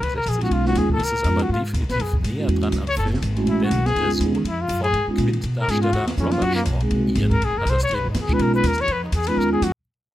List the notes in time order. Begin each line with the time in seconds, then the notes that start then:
0.01 C#2 B4, kick, ride
0.16 A#4
0.26 A#1 G#4, kick, hi-hat pedal, ride
0.41 G#3 B3 C#4 D#4 F4 F#4, ride
0.51 B1 F4, kick, ride
0.65 G#3 B3 C#4 D#4 F4 F#4, snare
0.75 D#2 G#4, kick, snare, hi-hat pedal, ride
0.90 A4, kick
0.99 C#2, kick, ride
1.04 A#4
1.24 F2 G#3 B3 C#4 D#4 F4, kick, hi-hat pedal, ride
1.39 F#4, ride
1.49 G#2 F4, kick
1.73 D#2, kick, hi-hat pedal, ride
1.81 C#2
1.89 B1 B4, snare, ride
1.99 F#2 G#4, kick, ride
2.13 kick
2.23 G#2, kick, hi-hat pedal, ride
2.36 G#3 A#3 C#4 E4 F#4
2.48 E2, kick, ride
2.63 ride
2.72 C#2, kick, hi-hat pedal, ride
2.87 C#5, ride
2.97 F#1 A4, kick, ride
3.06 snare
3.14 snare
3.22 G#1, kick, hi-hat pedal, ride
3.35 G#3 A3 C#4 E4 F#4, ride
3.46 A1 E4, kick, ride
3.64 F#4
3.70 B1, kick, hi-hat pedal, ride
3.86 G#4, snare, ride
3.95 C#2 G#3 B3 C#4 D#4 F4, kick, ride
4.11 ride
4.20 D#2 G#3 B3 C#4 D#4 G#4, kick, hi-hat pedal, ride
4.35 ride
4.44 F2, kick, ride
4.48 E4
4.61 F4
4.68 F#2, kick, hi-hat pedal, ride
4.83 G#4, ride
4.93 G#2, kick, ride
5.07 G#3 B3 C#4 D#4 F4, muted upright bass stroke
5.18 A#2, kick, hi-hat pedal, ride
5.33 ride
5.43 B2, kick, ride
5.61 A#4
5.68 G#2 G#3 B3 C#4 D#4 F4 G#4, kick, hi-hat pedal, ride
5.82 F4, ride
5.93 D#2 F#4, kick, ride
6.07 A#3, snare, ride
6.17 F2 F#3 A#3 C#4 D#4 F4, kick, hi-hat pedal
6.31 F4, snare, ride
6.42 F#2 F#4, kick, ride
6.55 A#3, snare
6.65 B1, kick, hi-hat pedal, ride
6.80 G#3 A#3 C4 D#4 G#4, ride
6.91 C2 G#3 A#3 C4 D#4 F#4, kick, ride
7.15 G#1 G#3 A#3 C4 D#4 G#4, kick, hi-hat pedal, ride
7.31 A#4, kick, ride
7.41 A#1 G#4, ride
7.49 G#1
7.57 F#1 A#4
7.65 C2, kick, hi-hat pedal, ride
7.70 C5
7.81 C#5, ride
7.90 C#2, kick, ride
7.94 B1 B4
8.06 G#1 D#4
8.14 D#2, kick, snare, hi-hat pedal, ride
8.20 G#4
8.28 G#3 B3 C#4 D#4 F4, kick, ride
8.33 B4
8.39 B1 A#4, kick, ride
8.55 B4
8.63 D#2 A#4, kick, hi-hat pedal, ride
8.78 C#5, ride
8.88 F2, kick, ride
8.92 B4
9.04 D#4
9.12 E2 G#4, kick, hi-hat pedal, ride
9.27 G#3 B3 C#4 D#4 F4 B4, ride
9.37 D#2 A#4, kick
9.53 G#4
9.62 F2 F#4, kick, hi-hat pedal, ride